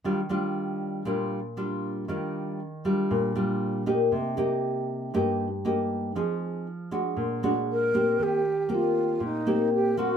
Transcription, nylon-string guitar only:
\new Staff \with { instrumentName = "Nylon-string guitar" } { \time 4/4 \key ees \major \tempo 4 = 118 << { <g d' f'>8 <g d' f'>4. <g d' f'>8 r8 <g d' f'>4 | <g d' f'>4 r8 <g d' f'>4 <g d' f'>4 <bes ees' g'>8~ | <bes ees' g'>8 <bes ees' g'>4. <bes ees' g'>8 r8 <bes ees' g'>4 | <c' ees' aes'>4 r8 <aes d' ges'>4 <aes d' fis'>4 <bes c' g'>8~ |
<bes c' g'>8 r8 <bes c' g'>4. <bes c' g'>4 <bes c' ges'>8 | } \\ { ees2 bes,2 | ees2 bes,2 | c2 g,2 | f2 bes,2 |
ees2 bes,2 | } >> }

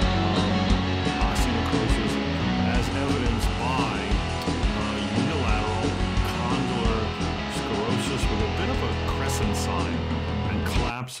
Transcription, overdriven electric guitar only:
\new Staff \with { instrumentName = "Overdriven electric guitar" } { \time 4/4 \key e \major \tempo 4 = 175 <cis' cis''>8 <e e'>8 <dis' dis''>8 <cis' cis''>8 <cis' cis''>2~ | <cis' cis''>2. r4 | r1 | r1 |
r1 | r1 | r1 | r1 | }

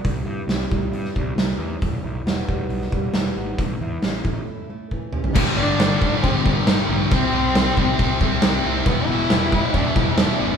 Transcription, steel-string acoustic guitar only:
\new Staff \with { instrumentName = "Steel-string acoustic guitar" } { \time 4/4 \key c \mixolydian \tempo 4 = 136 c8 e'8 c'8 g8 e'8 g8 e8 c'8 | e,8 e'8 b8 g8 e'8 g8 e8 b8 | a,8 e'8 cis'8 a8 e'8 a8 e8 cis'8 | r1 |
r1 | r1 | }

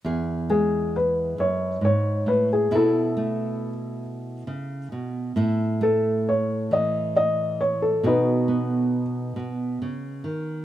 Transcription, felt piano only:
\new Staff \with { instrumentName = "Felt piano" } { \time 6/8 \key e \major \tempo 4. = 45 << { r8 gis'8 b'8 cis''8 cis''8 b'16 gis'16 | a'4 r2 | r8 a'8 cis''8 dis''8 dis''8 cis''16 a'16 | b'4 r2 | } \\ { r2. | e'4. r4. | r2. | dis'4. r4. | } >> }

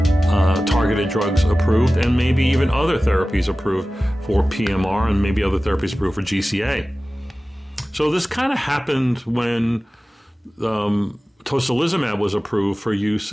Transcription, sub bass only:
\new Staff \with { instrumentName = "Sub bass" } { \clef bass \time 4/4 \key e \mixolydian \tempo 4 = 91 e,8 e,8 r4 e,2 | r8 cis,8 r4. cis,8 r8 cis,8~ | cis,8 cis,8 r4 cis,2 | r8 e,8 r4. e,8 r8 e,8~ |
e,8 e,8 r4 d,8 e,4 e,8 | }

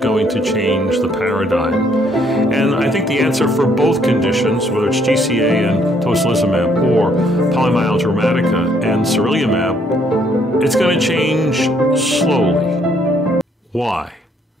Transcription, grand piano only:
\new Staff \with { instrumentName = "Grand piano" } { \time 4/4 \key a \minor \tempo 4 = 143 <a a'>8 <b b'>8 <a a'>8 <c' c''>8 <b b'>8 <a a'>4 <c' c''>8 | <c' c''>8. <d' d''>16 <e' e''>8. <d' d''>16 r8 <e' e''>8 <d' d''>8 <c' c''>8 | <a a'>8 <b b'>8 <a a'>8 <c' c''>8 <b b'>8 <a a'>4 <c' c''>8 | <c' c''>8. <d' d''>16 <e' e''>8. <d' d''>16 r8 <e' e''>8 <d' d''>8 <c' c''>8 |
<a a'>8 <b b'>8 <a a'>8 <c' c''>8 <b b'>8 <a a'>4 <c' c''>8 | <c' c''>8. <d' d''>16 <e' e''>8. <d' d''>16 r8 <e' e''>8 <d' d''>8 <c' c''>8 | <a a'>8 <b b'>8 <a a'>8 <c' c''>8 <b b'>8 <a a'>4 <c' c''>8 | <c' c''>8. <d' d''>16 <e' e''>8. <d' d''>16 r8 <e' e''>8 <d' d''>8 <c' c''>8 | }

